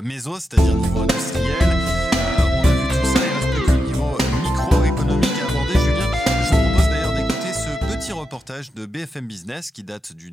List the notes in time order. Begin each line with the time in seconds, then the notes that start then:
0.57 F1 F3 C4 E4 A4, kick, closed hi-hat
0.83 F1, closed hi-hat
0.96 F3 C4 E4 A4
1.09 C5, snare, closed hi-hat
1.35 F1 C5, closed hi-hat
1.60 F1 F3 C4 E4 C5 E5, kick, closed hi-hat
1.86 E1, closed hi-hat
2.12 F1, snare, closed hi-hat
2.38 F1, kick, closed hi-hat
2.64 C2 G3 C4 E4 C5 D5, kick, closed hi-hat
2.90 C2 C5, closed hi-hat
3.02 G3 C4 E4 A4
3.15 C5, snare, closed hi-hat
3.41 C2, closed hi-hat
3.68 C2 G3 C4 E4 D5, kick, closed hi-hat
3.93 B1, closed hi-hat
4.19 C2, snare, closed hi-hat
4.33 A5 C6
4.45 C2 A5, closed hi-hat
4.58 E5 G5
4.71 B1 G3 D4 F4 B4, kick, closed hi-hat
4.97 B1, closed hi-hat
5.09 G3 D4 F4 A4
5.23 B4, snare, closed hi-hat
5.49 B1 B4, closed hi-hat
5.74 B1 G3 D4 F4 B4 D5, kick, closed hi-hat
6.00 A1, closed hi-hat
6.14 F5
6.26 B1, snare, closed hi-hat
6.52 A1 G3 C4 E4 A4 E5, kick, closed hi-hat
6.78 E5, kick, closed hi-hat
7.03 A1, closed hi-hat
7.17 G3 C4 E4 A4
7.29 snare, closed hi-hat
7.55 A1 E5, closed hi-hat
7.81 A1 G3 C4 E4 A4 G5, kick, closed hi-hat
8.07 A1, closed hi-hat
8.33 A1 A5, snare, closed hi-hat
8.59 A1 C6, closed hi-hat